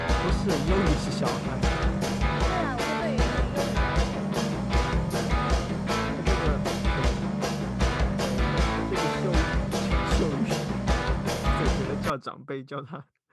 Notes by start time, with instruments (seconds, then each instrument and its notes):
0.08 fingered electric bass E1, overdriven electric guitar E3 G3 B3, kick, snare, open hi-hat
0.28 fingered electric bass E1, overdriven electric guitar E3 G3, kick
0.47 fingered electric bass E1, overdriven electric guitar E3 G3, snare, open hi-hat, tambourine
0.68 overdriven electric guitar E3 G3 B3, kick
0.86 fingered electric bass E1, overdriven electric guitar E3 G3, kick, snare, open hi-hat
1.06 fingered electric bass D2, overdriven electric guitar E3 G3
1.25 fingered electric bass D2, overdriven electric guitar E3 G3, snare, open hi-hat, tambourine
1.44 fingered electric bass B1, overdriven electric guitar E3 G3
1.62 fingered electric bass E1, overdriven electric guitar E3 G3 B3, kick, snare, open hi-hat
1.82 fingered electric bass E1, overdriven electric guitar E3 G3, kick
2.01 overdriven electric guitar E3 G3, snare, open hi-hat, tambourine
2.06 fingered electric bass E1
2.21 fingered electric bass D2, overdriven electric guitar E3 G3 B3, kick
2.40 fingered electric bass A1, overdriven electric guitar A2 E3 A3, kick, snare, open hi-hat
2.60 overdriven electric guitar A2 E3
2.78 overdriven electric guitar D3 A3 D4, snare, open hi-hat, tambourine
2.82 fingered electric bass D2
2.99 fingered electric bass D2, overdriven electric guitar D3 A3
3.18 fingered electric bass E1, overdriven electric guitar E3 G3 B3, kick, snare, open hi-hat
3.36 fingered electric bass E1, overdriven electric guitar E3 G3, kick
3.55 fingered electric bass E1, overdriven electric guitar E3 G3, snare, open hi-hat, tambourine
3.75 overdriven electric guitar E3 G3 B3, kick
3.95 fingered electric bass E1, overdriven electric guitar E3 G3, kick, snare, open hi-hat
4.13 fingered electric bass D2, overdriven electric guitar E3 G3
4.33 fingered electric bass D2, overdriven electric guitar E3 G3, snare, open hi-hat, tambourine
4.52 fingered electric bass B1, overdriven electric guitar E3 G3
4.71 fingered electric bass E1, overdriven electric guitar E3 G3 B3, kick, snare, open hi-hat
4.91 fingered electric bass E1, overdriven electric guitar E3 G3, kick
5.11 fingered electric bass E1, overdriven electric guitar E3 G3, snare, open hi-hat, tambourine
5.29 fingered electric bass D2, overdriven electric guitar E3 G3 B3, kick
5.49 fingered electric bass E1, overdriven electric guitar E3 G3, kick, snare, open hi-hat
5.69 overdriven electric guitar E3 G3
5.87 fingered electric bass A1, overdriven electric guitar A2 E3 A3, snare, open hi-hat, tambourine
6.07 fingered electric bass D#2, overdriven electric guitar A2 E3
6.26 fingered electric bass E1, overdriven electric guitar E3 G3 B3, kick, snare, open hi-hat
6.45 fingered electric bass E1, overdriven electric guitar E3 G3, kick
6.65 fingered electric bass E1, overdriven electric guitar E3 G3, snare, open hi-hat, tambourine
6.85 overdriven electric guitar E3 G3 B3, kick
7.03 fingered electric bass E1, overdriven electric guitar E3 G3, kick, snare, open hi-hat
7.23 fingered electric bass D2, overdriven electric guitar E3 G3
7.41 fingered electric bass D2, overdriven electric guitar E3 G3, snare, open hi-hat, tambourine
7.61 fingered electric bass B1, overdriven electric guitar E3 G3
7.80 fingered electric bass E1, overdriven electric guitar E3 G3 B3, kick, snare, open hi-hat
7.99 fingered electric bass E1, overdriven electric guitar E3 G3, kick
8.18 fingered electric bass E1, overdriven electric guitar E3 G3, snare, open hi-hat, tambourine
8.37 fingered electric bass D2, overdriven electric guitar E3 G3 B3, kick
8.57 fingered electric bass A1, overdriven electric guitar A2 E3 A3, kick, snare, open hi-hat
8.76 overdriven electric guitar A2 E3
8.94 fingered electric bass D2, overdriven electric guitar D3 A3 D4, snare, open hi-hat, tambourine
9.14 fingered electric bass D2, overdriven electric guitar D3 A3
9.33 fingered electric bass E1, overdriven electric guitar E3 G3 B3, kick, snare, open hi-hat
9.53 fingered electric bass E1, overdriven electric guitar E3 G3, kick
9.72 fingered electric bass E1, overdriven electric guitar E3 G3, snare, open hi-hat, tambourine
9.91 overdriven electric guitar E3 G3 B3, kick
10.11 fingered electric bass E1, overdriven electric guitar E3 G3, kick, snare, open hi-hat
10.28 fingered electric bass D2, overdriven electric guitar E3 G3
10.48 fingered electric bass D2, overdriven electric guitar E3 G3, snare, open hi-hat, tambourine
10.67 fingered electric bass B1, overdriven electric guitar E3 G3
10.87 fingered electric bass E1, overdriven electric guitar E3 G3 B3, kick, snare, open hi-hat
11.07 fingered electric bass E1, overdriven electric guitar E3 G3, kick
11.24 fingered electric bass E1, overdriven electric guitar E3 G3, snare, open hi-hat, tambourine
11.44 fingered electric bass D2, overdriven electric guitar E3 G3 B3, kick
11.64 fingered electric bass E1, overdriven electric guitar E3 G3, kick, snare, open hi-hat
11.85 overdriven electric guitar E3 G3
12.01 fingered electric bass A1, overdriven electric guitar A2 E3 A3, tambourine
12.06 snare